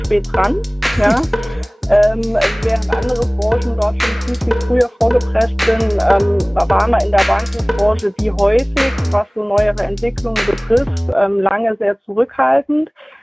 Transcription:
0.04 E1, closed hi-hat
0.24 closed hi-hat
0.34 G1, cross-stick
0.44 closed hi-hat
0.64 closed hi-hat
0.84 clap, closed hi-hat
1.04 closed hi-hat
1.10 closed hi-hat
1.17 closed hi-hat
1.23 E1, closed hi-hat
1.33 cross-stick
1.43 closed hi-hat
1.53 B1
1.63 closed hi-hat
1.83 E1, closed hi-hat
2.03 closed hi-hat
2.23 closed hi-hat
2.43 G1, clap, closed hi-hat
2.62 B1, closed hi-hat
2.69 closed hi-hat
2.76 closed hi-hat
2.82 closed hi-hat
2.92 cross-stick
3.02 E1, closed hi-hat
3.09 closed hi-hat
3.15 closed hi-hat
3.22 C2, closed hi-hat
3.42 closed hi-hat
3.52 C2, cross-stick
3.62 closed hi-hat
3.82 closed hi-hat
4.01 clap, closed hi-hat
4.21 closed hi-hat
4.28 closed hi-hat
4.35 closed hi-hat
4.41 C2, closed hi-hat
4.51 cross-stick
4.61 closed hi-hat
4.81 closed hi-hat
5.01 C2, closed hi-hat
5.11 cross-stick
5.21 closed hi-hat
5.41 closed hi-hat
5.61 clap, closed hi-hat
5.80 C2, closed hi-hat
5.90 closed hi-hat
6.00 closed hi-hat
6.10 cross-stick
6.20 E2, closed hi-hat
6.40 A1, closed hi-hat
6.60 closed hi-hat
6.70 C2, cross-stick
6.80 closed hi-hat
7.00 closed hi-hat
7.19 clap, closed hi-hat
7.39 closed hi-hat
7.46 closed hi-hat
7.53 closed hi-hat
7.59 A1, closed hi-hat
7.69 cross-stick
7.79 closed hi-hat
7.89 E2
7.99 closed hi-hat
8.19 A1, closed hi-hat
8.39 closed hi-hat
8.59 closed hi-hat
8.78 C2, clap, closed hi-hat
8.98 E2, closed hi-hat
9.05 closed hi-hat
9.12 closed hi-hat
9.58 E1, closed hi-hat
9.78 closed hi-hat
9.98 closed hi-hat
10.17 E1, closed hi-hat
10.37 clap, closed hi-hat
10.58 closed hi-hat
10.77 E1, closed hi-hat
10.87 E2
10.97 closed hi-hat

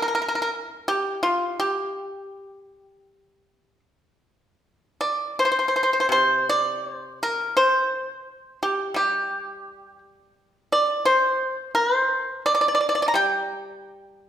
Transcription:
0.02 A#4
0.08 A#4
0.15 A#4
0.22 A#4
0.28 A#4
0.35 A#4
0.42 A#4
0.88 G4
1.23 F4
1.60 G4
5.01 D5
5.39 C5
5.45 C5
5.52 C5
5.59 C5
5.68 C5
5.76 C5
5.83 C5
5.93 C5
6.00 C5
6.09 C3 C5
6.49 D5
6.92 C5
7.23 A#4
7.57 C5
8.63 G4
8.94 G3 G4
10.72 D5
11.05 C5
11.75 A#4
11.95 C5
12.46 D5
12.55 D5
12.61 D5
12.68 D5
12.75 D5
12.81 D5
12.89 D5
12.95 D5
13.02 D5
13.08 A#5
13.14 G3 G5

